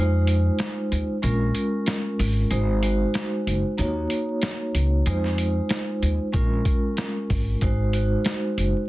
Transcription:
Already playing: upright bass F2, vibraphone G#3 D#4 F4 C5
0.27 closed hi-hat
0.59 snare, closed hi-hat
0.92 upright bass D#2, closed hi-hat
1.22 upright bass A#1, vibraphone G#3 C#4 F4 A#4, closed hi-hat
1.55 closed hi-hat
1.86 snare, closed hi-hat
2.19 upright bass G#1, open hi-hat
2.51 upright bass G#1, vibraphone G#3 D#4 F#4 C5, closed hi-hat
2.83 vibraphone G#3 D#4 F#4 C5, closed hi-hat
3.14 snare, closed hi-hat
3.47 upright bass F#1, closed hi-hat
3.78 upright bass D#2, vibraphone A#3 D#4 F#4 C#5, closed hi-hat
4.10 closed hi-hat
4.42 snare, closed hi-hat
4.75 upright bass C#2, closed hi-hat
5.06 upright bass F2, vibraphone G#3 D#4 F4 C5, closed hi-hat
5.24 snare
5.38 closed hi-hat
5.69 snare, closed hi-hat
6.02 upright bass D#2, closed hi-hat
6.33 upright bass A#1, vibraphone G#3 C#4 F4 A#4, kick, closed hi-hat
6.65 kick, closed hi-hat
6.97 snare, closed hi-hat
7.30 upright bass G#1, kick, open hi-hat
7.61 upright bass G#1, vibraphone G#3 D#4 F#4 C5, kick, closed hi-hat
7.93 vibraphone G#3 D#4 F#4 C5, closed hi-hat
8.25 snare, closed hi-hat
8.57 upright bass F#1, closed hi-hat

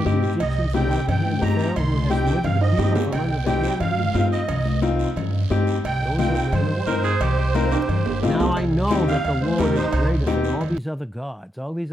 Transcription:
0.05 upright bass G2, upright piano C4 D#4 G4, tenor saxophone G4, high conga, short guiro
0.23 short guiro
0.40 upright bass C2, accordion D#5, cowbell, long guiro
0.74 upright piano C4 D#4 G4, accordion G5, high conga, short guiro
0.91 short guiro
1.08 upright bass G2, accordion G5, cowbell, high conga, low conga, long guiro
1.25 high conga
1.41 upright bass G2, upright piano C4 D#4 G4, accordion A#5, high conga, low timbale, short guiro
1.59 short guiro
1.76 upright bass C2, accordion C6, cowbell, high conga, long guiro
1.94 high conga
2.10 upright piano C4 D#4 G4, accordion G5, high conga, short guiro
2.27 short guiro
2.44 upright bass G2, accordion F5, cowbell, high conga, low conga, long guiro
2.61 accordion D#5, high timbale
2.78 upright bass G2, upright piano C4 D#4 G4, high conga, low conga, low timbale, short guiro
2.95 low timbale, short guiro
3.12 upright bass C2, accordion G5, cowbell, high conga, long guiro
3.46 upright piano C4 D#4 G4, accordion G5, high conga, short guiro
3.64 short guiro
3.80 upright bass G2, accordion F5, cowbell, high conga, low conga, long guiro
3.97 high conga
4.14 upright bass G2, upright piano C4 D#4 F4, high conga, low timbale, short guiro
4.32 accordion D#5, short guiro
4.48 upright bass C2, cowbell, high conga, low conga, long guiro
4.65 high conga
4.82 upright piano C4 D#4 F4, high conga, short guiro
4.99 short guiro
5.16 upright bass G2, cowbell, high conga, low conga, long guiro
5.50 upright bass G2, upright piano C4 D#4 G4, high conga, short guiro
5.67 short guiro
5.84 upright bass C2, accordion G5, cowbell, high conga, long guiro
6.18 upright piano C4 D#4 F4, accordion G5, high conga, short guiro
6.35 short guiro
6.52 upright bass G2, accordion C5, cowbell, high conga, low conga, long guiro
6.86 upright bass G2, upright piano C4 D#4 A#4, tenor saxophone A#4, high conga, short guiro
7.04 tenor saxophone G#4, short guiro
7.20 upright bass C2, tenor saxophone G4, cowbell, high conga, low conga, long guiro
7.38 tenor saxophone G4
7.54 upright piano C4 D#4 A#4, tenor saxophone F4, high conga, short guiro
7.71 tenor saxophone G4, high timbale, short guiro
7.89 upright bass G2, cowbell, high conga, low conga, long guiro
8.06 upright bass G1, low timbale
8.22 upright bass A#1, upright piano C4 D#4 F4, high conga, low timbale, short guiro
8.40 upright bass C2, low timbale, short guiro
8.57 upright bass C2, cowbell, high conga, long guiro
8.90 upright bass D#2, upright piano C4 D#4 G4, cowbell, high conga, short guiro
9.08 accordion F5, short guiro
9.24 upright bass D#2, cowbell, high conga, long guiro
9.41 accordion C5, high conga
9.58 upright bass D#2, upright piano C4 D#4 G4, accordion A#4, cowbell, high conga, low timbale, short guiro
9.75 accordion D#4 C5, short guiro
9.93 upright bass C2, cowbell, high conga, long guiro
10.27 upright bass D#2, upright piano C4 D#4 G4, cowbell, high conga, short guiro
10.44 short guiro
10.61 upright bass D#2, cowbell, high conga, long guiro

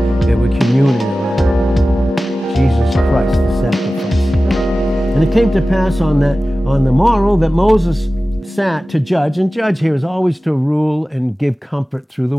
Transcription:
Already playing: sub bass A#1, tine electric piano G3 C4 F4 A#4 D5
0.21 kick, closed hi-hat
0.61 snare, closed hi-hat
0.86 tine electric piano C5 G#5, snare
1.00 tine electric piano D5 A#5, closed hi-hat
1.24 tine electric piano C5 G#5
1.38 sub bass A#1, tine electric piano G3 C4 F4 A#4 C5, kick, closed hi-hat
1.47 tine electric piano D5
1.76 kick, closed hi-hat
2.17 snare, closed hi-hat
2.43 tine electric piano A#4 G5
2.55 sub bass D2, tine electric piano F5, closed hi-hat
2.81 tine electric piano F4 D5
2.92 sub bass F1, tine electric piano G3 C4 F4, kick, closed hi-hat
2.97 tine electric piano A#4 D#5
3.33 kick, closed hi-hat
3.72 snare, closed hi-hat
3.98 snare
4.11 kick, open hi-hat
4.34 kick
4.45 tine electric piano G3 C4
4.50 sub bass F1, tine electric piano F4 A#4, snare
4.56 tine electric piano D#5

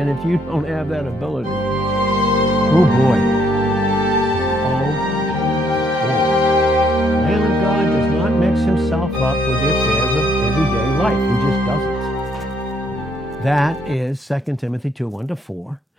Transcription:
Already playing: double bass section F1, cello section F2, harp F3 C4 F4 G4 C5, french horn section C4 G4, viola section C4 F4, clarinet A4, violin section A4 C5 A5, flute section A5
0.18 harp C5
0.43 harp G4
0.69 harp C5
0.95 harp G4
1.21 harp C4
1.44 double bass section G1, cello section G2, harp G2, viola section A#3 G4, clarinet G4, violin section C5 C6, french horn section C5, oboe G5, flute section C6
1.70 harp D3
1.95 harp G4, french horn section A#4
2.20 harp A#3
2.44 harp G4, viola section G4, french horn section A4
2.92 harp G3, french horn section A#3, violin section A#4 A#5, flute section A#5
3.17 harp D3
3.40 harp G2, violin section A4 A5, flute section A5
3.64 harp G3
3.88 harp G4
4.36 double bass section F1, cello section F2, viola section A3, harp G4, french horn section C5
4.61 harp A#4
4.84 harp G3, viola section G3, violin section A#4 A#5, french horn section A#4, flute section A#5
5.08 harp D3
5.32 cello section D#2, double bass section D#2, harp D#3, viola section A#3 A#4, clarinet G4, violin section G4 G5, french horn section C5, oboe G5, flute section G5
5.57 harp D#4
5.81 viola section A#3, harp G4
6.06 harp A#4
6.30 viola section G3
6.53 harp A#4
6.78 harp G3
7.01 harp D#4
7.25 harp D#3, viola section G3 A#4, violin section D#4 D#5, french horn section A#4, flute section D#5
7.49 harp G3
7.73 french horn section G4, harp G4
7.97 harp A#4
8.20 viola section A#3 G4, harp G4, french horn section C5
8.44 harp A#4
8.67 harp G3, french horn section A#4
8.93 harp D#4
9.13 double bass section C2, cello section C2, harp C3, viola section C4 G4, clarinet G4, french horn section C5, violin section D#5 D#6, oboe G5, flute section D#6
9.59 french horn section A4
9.63 harp G4
10.07 french horn section G4, harp G4
10.31 harp C5
10.52 harp G3, french horn section F4, violin section D5 D6, flute section D6
10.78 harp C4
10.99 harp C3, viola section C4 G4, french horn section G4, violin section C5 C6, flute section C6
11.25 harp G3
11.49 harp G4
11.72 harp C5
11.95 french horn section G4, violin section A#4 A#5, flute section A#5
12.45 harp G3, french horn section G4
12.71 harp C4
12.96 double bass section F1, cello section F2, harp F3, viola section C4 G4, clarinet G4, violin section A4 A5, oboe G5, flute section A5
13.00 french horn section A4
13.22 harp F4
13.49 harp G4
13.73 harp C5

